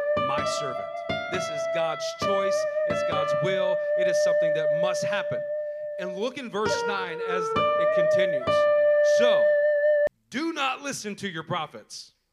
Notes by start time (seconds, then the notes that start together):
Already playing: A#4 D5
0.17 D5
0.38 E5
0.43 E5
1.09 F5
1.33 E5
2.22 D5
2.90 E5
3.12 C#5 D5
3.26 D5
6.65 A#4 D5
6.74 A#4
7.17 A4
7.56 D5
8.39 E5
8.47 D5